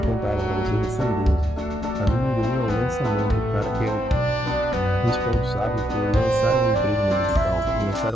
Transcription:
<<
  \new Staff \with { instrumentName = "Clarinet" } { \time 7/8 \key a \dorian \tempo 4 = 103 fis'2~ fis'8 r8 d''8 | c''4 b'4 a'8 b'8 c''8 | d''4 b'4 b'4 b'8 | c''4 d''4 e''4 d''8 | }
  \new Staff \with { instrumentName = "Hammered dulcimer" } { \time 7/8 \key a \dorian r8 <a d' fis' a'>8 r8 <a d' fis' a'>8 r8 <a d' fis' a'>8 <a d' fis' a'>8 | r8 <a c' e' a'>8 r8 <a c' e' a'>8 r8 <a c' e' a'>8 <a c' e' a'>8 | r8 <b d' fis' b'>8 r8 <b d' fis' b'>8 r8 <b d' fis' b'>8 <b d' fis' b'>8 | r8 <c' e' a' c''>8 r8 <c' e' a' c''>8 r8 <c' e' a' c''>8 <c' e' a' c''>8 | }
  \new Staff \with { instrumentName = "Trumpet" } { \time 7/8 \key a \dorian fis2~ fis8 r8 d'8 | c'4 b4 a8 b8 c'8 | d'4 b4 b4 b8 | c'4 d'4 e'4 d'8 | }
  \new Staff \with { instrumentName = "Upright bass" } { \clef bass \time 7/8 \key a \dorian d,4 a,,4 d,4. | a,,4 e,8 r8 a,,4. | b,,4 fis,8 r8 b,,4. | a,,4 e,8 r8 a,,4. | }
  \new DrumStaff \with { instrumentName = "Drums" } \drummode { \time 7/8 bd8 sn8 sn16 sn16 sn8 bd16 sn16 sn16 sn16 sn16 sn16 | bd8 sn8 sn8 sn16 sn16 bd8 sn16 sn16 sn8 | bd8 sn8 sn8 sn16 sn16 bd8. sn16 sn8 | bd8 sn8 sn8 sn16 sn16 bd8 sn16 sn16 sn8 | }
>>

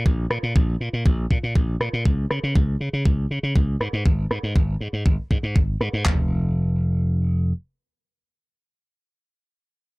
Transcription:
<<
  \new Staff \with { instrumentName = "Slap bass" } { \clef bass \time 4/4 \key f \minor \tempo 4 = 120 bes,,8 bes,16 bes,16 bes,,8 bes,16 bes,16 bes,,8 bes,16 bes,16 bes,,8 bes,16 bes,16 | des,8 des16 des16 des,8 des16 des16 des,8 des16 des16 des,8 aes,16 aes,16 | aes,,8 aes,16 aes,16 aes,,8 aes,16 aes,16 aes,,16 r16 aes,16 aes,16 aes,,8 aes,16 aes,16 | f,,2. r4 |
r1 | }
  \new DrumStaff \with { instrumentName = "Drums" } \drummode { \time 4/4 bd8 ss8 bd4 bd8 bd8 bd8 ss8 | bd8 ss8 bd4 bd4 bd8 ss8 | bd8 ss8 bd4 bd8 bd8 bd8 ss8 | <hc bd tomfh>4 r4 r4 r4 |
r4 r4 r4 r4 | }
>>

